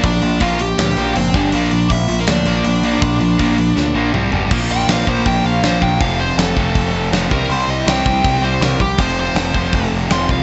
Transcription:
<<
  \new Staff \with { instrumentName = "Lead electric guitar" } { \time 4/4 \key bes \lydian \tempo 4 = 161 <d' d''>4 <f' f''>8 <g' g''>4. <c' c''>8 <d' d''>8~ | <d' d''>4 <e' e''>8. <bes bes'>16 <d' d''>2~ | <d' d''>2. r4 | r8 g''8 f''8 c''8 g''8 f''8 c''8 g''8 |
f''8 c''8 a'2 r8 bes'8 | c''8 ees''8 g''4. c''8 bes'8 g'8 | c''8 c''2 r8 c'''8 f''8 | }
  \new Staff \with { instrumentName = "Distorted electric guitar" } { \time 4/4 \key bes \lydian <bes, f bes d' f'>2.~ <bes, f bes d' f'>8 r8 | <bes, f bes d' f' bes'>1 | <bes, f bes d' f' bes'>2. r4 | <bes, f bes d'>4. <bes, f bes d'>2~ <bes, f bes d'>8 |
<f, c f a c'>4. <f, c f a c'>2 <c g c' e'>8~ | <c g c' e'>4 <c g c' e'>2~ <c g c' e'>8 r8 | <f, c f a c' f'>4. <f, c f a c' f'>2~ <f, c f a c' f'>8 | }
  \new Staff \with { instrumentName = "Distorted electric guitar" } { \clef bass \time 4/4 \key bes \lydian <bes, f>8 <bes, f>8 <bes, f bes>8 <bes, f>8 <bes, f>8 <bes, f bes>8 <bes, f>8 <g, d g>8 | <bes, f bes>8 <bes, f>8 <bes, f>8 <bes, f>8 <bes, f>8 <bes, f bes>8 <bes, f>8 <bes, f bes>8 | <bes, f>8 <bes, f>8 <bes, f bes>8 <bes, f>8 <bes, f>8 <bes, f bes>8 <c g c'>8 <g, d g>8 | <bes, f bes>4. <bes, f bes>4. <bes, f bes>4 |
<f, c f>4. <c f>4. <f, c f>8 <c g c'>8~ | <c g c'>4 <c g c'>4. <c g c'>4 r8 | <f, c f>4. <f, c f>4. <f, c f>4 | }
  \new Staff \with { instrumentName = "Distorted electric guitar" } { \clef bass \time 4/4 \key bes \lydian <bes, f>8 <bes, f>8 <bes, f bes>8 <bes, f>8 <bes, f>8 <bes, f bes>8 <bes, f>8 <g d' g'>8 | <bes, f bes>8 <bes, f>8 <bes, f>8 <bes, f>8 <bes, f>8 <bes, f bes>8 <bes, f>8 <bes, f bes>8 | <bes, f>8 <bes, f>8 <bes, f bes>8 <bes, f>8 <bes, f>8 <bes, f bes>8 <c g c'>8 <g d' g'>8 | <bes, f bes d'>1 |
<f, c f a c'>2.~ <f, c f a c'>8 <c g c' e'>8~ | <c g c' e'>2.~ <c g c' e'>8 r8 | <f, c f a c' f'>1 | }
  \new Staff \with { instrumentName = "Picked electric bass" } { \clef bass \time 4/4 \key bes \lydian bes,,8 bes,,8 bes,,4 d,8 bes,,8 fis,,8 g,,8 | bes,,8 bes,,8 bes,,8 bes,,8 d,8 bes,,8 bes,,4 | bes,,8 bes,,8 bes,,4 d,8 bes,,8 c,8 g,,8 | bes,,8 bes,,8 bes,,8 bes,,8 bes,,8 bes,,8 bes,,8 bes,,8 |
f,,4 f,,8 f,,8 f,,8 f,,8 f,,8 c,8 | c,8 c,8 c,8 c,8 c,8 c,8 c,8 c,8 | f,,4 f,,8 f,,8 f,,8 f,,8 f,,8 c,8 | }
  \new DrumStaff \with { instrumentName = "Drums" } \drummode { \time 4/4 <hho bd>8 hho8 <hho bd>8 hho8 <hho sn>8 hho8 hho8 <hho bd>8 | hho8 hho8 <hho bd>8 hho8 <hho sn>8 hho8 hho8 hho8 | <hho bd>8 hho8 <hho bd>8 hho8 sn4 toml8 tomfh8 | <cymc bd>4 <hho sn>8 bd8 <hho bd>4 <hho sn>8 bd8 |
<hho bd>4 <hho sn>8 bd8 <hho bd>4 <hho sn>8 bd8 | hho4 <hho sn>8 bd8 <hho bd>4 <hho sn>8 bd8 | <hho bd>4 <hho sn>8 bd8 <hho bd>4 <hho sn>8 bd8 | }
>>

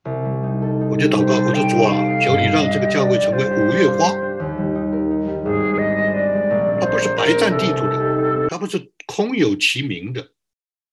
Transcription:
<<
  \new Staff \with { instrumentName = "Flute" } { \time 6/8 \key c \dorian \tempo 4. = 57 r4. c''8 g''8 f''8~ | f''8 ees''8 d''8 c''4. | r4. aes'8 ees''8 d''8~ | d''8 c''8 bes'8 a'4. | }
  \new Staff \with { instrumentName = "Harp" } { \time 6/8 \key c \dorian c,16 g16 ees'16 a'16 ees'16 g16 g'16 a'16 ees'16 g'16 a'16 ees'16 | g,16 g16 d'16 g'16 d'16 g16 f'16 g'16 d'16 f'16 g'16 d'16 | ees,16 g16 ees'16 bes'16 ees'16 g16 aes,,16 aes16 d'16 c''16 d'16 aes16 | bes,,16 c'16 d'16 bes'16 d'16 c'16 c,16 c'16 ees'16 g'16 ees'16 c'16 | }
>>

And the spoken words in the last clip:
我就祷告，我说主啊，求你让这个教会成为五月花，它不是白占地图的，它不是空有其名的，